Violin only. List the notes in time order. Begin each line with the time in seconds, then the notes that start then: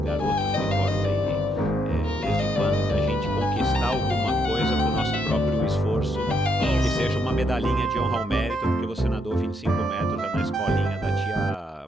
0.07 D5
0.22 G#5
0.38 G5
0.54 D#5
0.71 F5
0.88 D#5
1.05 D5
2.05 A#4
2.23 F5
2.39 D#5
2.56 D5
2.73 D#5
2.90 D5
3.08 B4
3.42 G#5
3.59 G5
3.75 A#5
3.93 G5
4.10 F5
4.28 G5
4.45 F#5
4.79 G5
4.98 F#5
5.14 E5
5.31 D5
6.15 B4
6.31 G5
6.46 F5
6.63 D#5